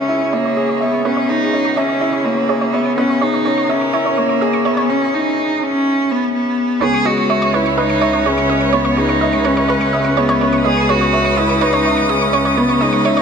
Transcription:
Already playing: C#2 C#3 B3 C#4 G#4 C#5 E5
0.09 E4 D#5
0.21 C#6
0.33 A#3 C#4 C#5
0.45 C#5
0.57 G#4 C#5
0.69 C#6
0.81 B3 D#5 E5
0.94 C#6
1.05 B3 C#4 C#5
1.17 C#5
1.29 D#4 G#4 C#5
1.41 C#6
1.53 C#4 D#5
1.65 C#6
1.77 C#4 C#5 E5
1.89 C#5
2.01 E4 C#5
2.13 C#6
2.25 A#3 C#4 D#5
2.37 C#6
2.49 G#4 C#5
2.61 C#5
2.73 B3 C#5 E5
2.86 C#6
2.98 B3 C#4 D#5
3.09 C#6
3.21 D#4 G#4 C#5
3.34 C#5
3.45 C#4 C#5
3.58 C#6
3.67 C#4 A#4 D#5 E5
3.81 C#6
3.93 E4 C#5
4.06 C#5
4.17 A#3 C#4 C#5
4.29 C#6
4.41 G#4 D#5
4.53 C#6
4.65 B3 C#5 E5
4.77 C#5
4.89 C#4
5.14 D#4
5.63 C#4
6.11 B3
6.35 B3
6.80 C#2 C#3 B3 G#4 C#5
6.90 C#4 C#6
7.01 B4 C#5
7.05 F#4 G#4 D#5
7.18 C#6
7.30 C#5 E5
7.42 C#5
7.54 E4 B4 C#5
7.66 C#6
7.77 D#4 B4 D#5
7.90 C#6
8.01 C#5 E5
8.13 C#5
8.26 C#4 G#4 C#5
8.38 C#6
8.49 C#4 D#5
8.61 C#6
8.73 B3 C#5
8.85 C#5
8.97 D#4 G#4 C#5
9.09 C#6
9.21 D#5 E5
9.33 C#6
9.45 C#4 B4 C#5
9.57 C#5
9.68 B4 C#5
9.81 C#6
9.93 D#5 E5
10.05 C#6
10.17 B3 G#4 C#5
10.29 C#5
10.41 C#4 C#5
10.53 C#6 D#6
10.65 B3 G#4 D#5
10.77 C#6
10.89 F#4 G#4 C#5
11.01 C#5
11.13 C#5 E5
11.25 C#6
11.37 E4 B4 D#5
11.49 C#6
11.61 D#4 B4 C#5
11.73 C#5
11.85 C#5 E5
11.97 C#6
12.03 D#4
12.09 C#4 G#4 D#5
12.21 C#6
12.33 C#4 C#5
12.45 C#5
12.57 B3 C#5
12.69 C#6
12.81 D#4 G#4 D#5
12.93 C#6
13.05 C#5 E5
13.17 C#5

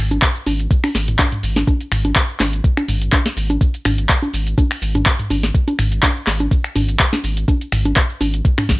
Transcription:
0.00 G#1
0.11 closed hi-hat, high conga, shaker
0.22 kick, clap, shaker
0.36 shaker
0.46 G#1, open hi-hat, high conga, shaker
0.60 closed hi-hat, shaker
0.71 kick, shaker
0.84 finger snap, open hi-hat, high conga, shaker
0.95 G#1, snare, open hi-hat, shaker
1.08 closed hi-hat, mid tom, shaker
1.19 kick, clap, high conga, shaker
1.32 closed hi-hat, mid tom, shaker
1.43 G#1, open hi-hat, shaker
1.56 snare, closed hi-hat, high conga, shaker
1.67 kick, high conga, shaker
1.81 closed hi-hat, shaker
1.92 G#1, finger snap, mid tom, open hi-hat, shaker
2.05 closed hi-hat, high conga, shaker
2.16 kick, clap, shaker
2.29 shaker
2.40 G#1, snare, clap, open hi-hat, high conga, shaker
2.53 closed hi-hat, shaker
2.64 kick, shaker
2.77 finger snap, closed hi-hat, high conga, shaker
2.88 G#1, mid tom, open hi-hat, shaker
3.02 closed hi-hat, shaker
3.12 kick, clap, high conga, shaker
3.26 snare, closed hi-hat, shaker
3.37 G#1, open hi-hat, shaker
3.50 closed hi-hat, high conga, shaker
3.61 kick, shaker
3.74 closed hi-hat, shaker
3.85 G#1, finger snap, mid tom, open hi-hat, high conga, shaker
3.98 closed hi-hat, shaker
4.09 kick, clap, shaker
4.22 high conga, shaker
4.34 G#1, open hi-hat, shaker
4.47 closed hi-hat, shaker
4.58 kick, high conga, shaker
4.71 finger snap, open hi-hat, shaker
4.82 G#1, open hi-hat, shaker
4.95 closed hi-hat, mid tom, high conga, shaker
5.06 kick, clap, shaker
5.19 closed hi-hat, mid tom, shaker
5.30 G#1, open hi-hat, high conga, shaker
5.43 snare, closed hi-hat, shaker
5.55 kick, shaker
5.68 closed hi-hat, high conga, shaker
5.79 G#1, finger snap, mid tom, open hi-hat, shaker
5.92 closed hi-hat, shaker
6.03 kick, clap, high conga, shaker
6.16 shaker
6.27 G#1, snare, clap, open hi-hat, shaker
6.40 closed hi-hat, high conga, shaker
6.51 kick, shaker
6.64 finger snap, closed hi-hat, shaker
6.76 G#1, mid tom, open hi-hat, high conga, shaker
6.89 closed hi-hat, shaker
6.99 kick, clap, shaker
7.13 snare, closed hi-hat, high conga, shaker
7.24 G#1, open hi-hat, shaker
7.37 closed hi-hat, shaker
7.48 kick, high conga, shaker
7.61 closed hi-hat, shaker
7.72 G#1, finger snap, mid tom, open hi-hat, shaker
7.85 closed hi-hat, high conga, shaker
7.96 kick, clap, shaker
8.10 shaker
8.21 G#1, open hi-hat, high conga, shaker
8.34 closed hi-hat, shaker
8.45 kick, shaker
8.58 finger snap, mid tom, open hi-hat, high conga, shaker
8.69 G#1, kick, snare, open hi-hat, high tom, shaker

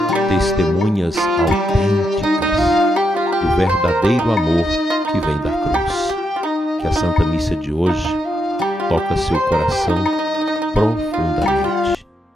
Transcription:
Already playing: A#2 D#4 F4
0.09 G3 G4
0.13 G3 G4, high woodblock
0.81 high woodblock
1.09 G4
1.15 F3 F4
1.47 G3
1.51 G3 G4, high woodblock
1.68 D#4
2.20 D#4 D#5
2.39 D#4 D#5
2.58 F4 F5
2.95 G4 G5, high woodblock
3.15 F4 F5
3.26 A#5
3.32 G4 G5
3.67 C5 C6, high woodblock
3.85 A#4 A#5
4.01 G4 A#4 G5
4.19 D#4 D#5
4.37 high woodblock
4.90 F4
5.05 D#4 D#5, high woodblock
5.22 D#4 F4 D#5
5.41 F4 F5
5.74 G4 G5, high woodblock
5.90 F4 G5
5.95 F5
6.09 G4 G5
6.18 F4
6.24 G4
6.36 F4
6.43 D#4 D#5, high woodblock
6.79 G4 G5
6.96 D#4 D#5
7.16 high woodblock
7.86 D#4 D#5, high woodblock, low woodblock
8.03 D#4 D#5 F5
8.24 F4 F5
8.59 G3 G4 G5, high woodblock
8.80 F4 F5
8.90 A#5
8.96 G4 G5
9.34 C5 C6, high woodblock
9.52 A#4 A#5
9.69 G4 G5
9.87 D#4 D#5
9.96 D#4
10.06 D#4, high woodblock
10.13 D#4
10.19 D#4
10.27 D#4
10.35 D#4
10.41 D#4
10.48 D#4
10.56 D#4
10.62 D#4
10.76 D#4 D#5, high woodblock
10.94 D#4 D#5
11.11 F4 F5
11.19 G4
11.26 F4
11.42 G3 G5
11.46 G4, high woodblock
11.64 F4 F5
11.68 F4

